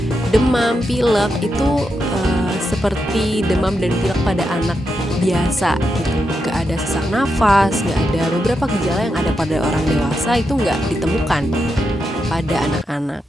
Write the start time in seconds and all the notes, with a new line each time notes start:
0.00 A#1 F3 A#3 D#4 G4
0.10 C3 A#3 C#4, open hi-hat, high conga, shekere
0.22 snare, low conga
0.34 C#2 C#3 F3 G#3 A#3 C4 D#4 G4 G#4, kick, closed hi-hat, high conga, low conga, claves, shekere
0.47 kick
0.57 G#3 C4 G#4, snare, closed hi-hat, high conga, shekere
0.71 F3, closed hi-hat, claves
0.81 C2, closed hi-hat, high conga, shekere
0.93 closed hi-hat, high conga
1.05 D#3 F3 G#3 C4 G#4 G#5, open hi-hat, high conga, claves, shekere
1.18 C2 F3 A#3 D#4 G4, snare, closed hi-hat
1.30 F3 G5, snare, closed hi-hat, shekere
1.43 F3 A#3 D#4 A#4, closed hi-hat, claves
1.52 C#2 F3 G#3 C4 G#4 F5, closed hi-hat, shekere
1.56 snare
1.66 C#3, kick, closed hi-hat
1.77 C#5, closed hi-hat, high conga, claves, shekere
1.90 G#1 F3 A#3 D#4 A#4, closed hi-hat
2.00 C3 F3 G#3 C4 G#4 C5, snare, open hi-hat, high conga, shekere
2.13 snare, low conga
2.23 D#2 C#3 D#3 F3 A#3 C#4 D#4 G4, kick, closed hi-hat, high conga, low conga, claves, shekere
2.37 kick
2.46 D#3 C#4 G4, muted clean electric guitar stroke, snare, closed hi-hat, high conga, shekere
2.58 F3 A#3 C#4 G4, snare, claves
2.72 C#2, closed hi-hat, high conga, shekere
2.84 closed hi-hat, high conga
2.95 D#3 A#3 C#4 G4, closed hi-hat, claves, shekere
3.06 C#2 F3 A#3 C#4 D#4 G4, snare, closed hi-hat
3.19 muted clean electric guitar stroke, closed hi-hat, high conga, shekere
3.31 F3 A#3 D#4 G4, closed hi-hat, claves
3.42 D#2 D#3 A#3 C#4 G4, closed hi-hat, shekere
3.55 D#3, kick, closed hi-hat
3.67 kick, closed hi-hat, high conga, claves, shekere
3.78 A#1 F3 A#3 D#4 G4, closed hi-hat
3.89 C3 D#3 A#3 C#4 G4, open hi-hat, high conga, shekere
4.03 snare, high conga, low conga
4.14 C#2 C#3 F3 A#3 C4 D#4 G4, muted clean electric guitar stroke, kick, closed hi-hat, high conga, low conga, claves, shekere
4.26 kick
4.38 F3 G#3 C4, muted clean electric guitar stroke, snare, closed hi-hat, high conga, shekere
4.50 F3 G#3 C4 G#4, closed hi-hat, claves
4.61 C2, closed hi-hat, high conga, shekere
4.75 closed hi-hat, high conga
4.85 D#3 G#3 C4 G#4, muted clean electric guitar stroke, open hi-hat, high conga, claves, shekere
4.97 C2 F3 A#3 D#4 G#4, snare, closed hi-hat
5.10 F3, snare, closed hi-hat, high conga, shekere
5.21 F3 A#3 D#4 G4, closed hi-hat, high conga, claves
5.33 C#2 F3 G#3 C4 G#4, closed hi-hat, high conga, shekere
5.45 C#3, kick, closed hi-hat
5.57 C5, closed hi-hat, claves, shekere
5.69 C#2 F3 A#3 D#4 G4, closed hi-hat, low conga
5.80 C3 F3 G#3 C4 G#4 F5, open hi-hat, low conga, shekere
5.93 snare, low conga
6.04 D#2 D#3 F3 A#3 C#4 D#4 G4, muted clean electric guitar stroke, kick, closed hi-hat, high conga, low conga, claves, shekere
6.18 kick
6.27 D#3 A#3 C#4 G4, snare, closed hi-hat, high conga, shekere
6.40 F3 A#3 C#4, muted clean electric guitar stroke, claves
6.54 C#2, closed hi-hat, high conga, shekere
6.66 closed hi-hat, high conga
6.77 D#3 A#3 C#4 G4, closed hi-hat, claves, shekere
6.88 C#2 F3 A#3 C#4 D#4 G4, snare, closed hi-hat
7.02 G3, closed hi-hat, high conga, shekere
7.13 F3 A#3 D#4 G4, closed hi-hat, claves
7.24 D#2 D#3 A#3 C#4 G4, closed hi-hat, shekere
7.37 D#3, kick, closed hi-hat
7.49 kick, closed hi-hat, high conga, claves, shekere
7.60 G#2 F3 A#3 D#4 A#4, closed hi-hat, low conga
7.71 C3 D#3 A#3 C#4 G4, open hi-hat, high conga, shekere
7.85 snare, low conga
7.95 C#2 C#3 F3 G#3 A#3 C4 D#4 G4 G#4, kick, closed hi-hat, high conga, low conga, claves, shekere
8.09 kick
8.20 F3 G#3 C4 G#4, snare, closed hi-hat, high conga, shekere
8.32 F3 G#3 C4 G#4, closed hi-hat, claves
8.44 C2, closed hi-hat, high conga, shekere
8.56 closed hi-hat, high conga
8.68 D#3 F3 G#3 C4 G#4, open hi-hat, claves, shekere
8.79 C2 F3 A#3 C4 D#4 G4 G#4, muted clean electric guitar stroke, snare, closed hi-hat
8.90 F3, snare, closed hi-hat, shekere
9.02 F3 A#3 D#4 G4, closed hi-hat, claves
9.15 C#2 F3 G#3 C4 G#4, snare, closed hi-hat, shekere
9.27 C#3, kick, closed hi-hat
9.38 closed hi-hat, high conga, claves, shekere
9.50 G#1 F3 A#3 D#4 G4, closed hi-hat
9.62 C3 F3 G#3 C4 G#4, open hi-hat, high conga, shekere
9.76 snare, high conga, low conga
9.86 D#2 C#3 F3 A#3 C#4 D#4 G4, muted clean electric guitar stroke, kick, closed hi-hat, high conga, low conga, claves, shekere
9.99 kick, snare
10.10 D#3 A#3 C#4 G4, snare, closed hi-hat, high conga, shekere
10.23 F3 A#3 C#4 G4, claves
10.34 C#2, closed hi-hat, high conga, shekere
10.46 closed hi-hat, high conga
10.57 D#3 A#3 C#4 G4, closed hi-hat, high conga, claves, shekere
10.70 C#2 F3 A#3 C#4 D#4 G4, snare, closed hi-hat
10.81 G3, closed hi-hat, shekere
10.94 F3 A#3 D#4 G4, closed hi-hat, claves
11.06 D#2 D#3 A#3 C#4 G4, snare, closed hi-hat, shekere
11.18 D#3, kick, closed hi-hat
11.29 kick, closed hi-hat, high conga, claves, shekere
11.42 D#2 F3 A#3 D#4 G4, closed hi-hat
11.53 C3 D#3 A#3 C#4 G4, open hi-hat, high conga, shekere
11.65 snare, high conga, low conga
11.76 C#2 C#3 F3 G#3 A#3 C4 D#4 G4 G#4, kick, closed hi-hat, high conga, low conga, claves, shekere
11.90 kick
12.00 G#3 C4 G#4, muted clean electric guitar stroke, snare, closed hi-hat, high conga, shekere
12.12 F3 G#3 C4 G#4, snare, closed hi-hat, claves
12.23 C2, closed hi-hat, high conga, shekere
12.36 closed hi-hat, high conga
12.48 D#3 F3 G#3 C4 G#4, open hi-hat, high conga, claves, shekere
12.59 C2 F3 G#3 A#3 C4 D#4 G4 G#4, snare, closed hi-hat
12.72 F3, snare, high conga, shekere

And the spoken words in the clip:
demam, pilek itu uh, seperti demam dan pilek pada anak biasa gitu. Gak ada sesak nafas, gak ada beberapa gejala yang ada pada orang dewasa itu gak ditemukan pada anak-anak.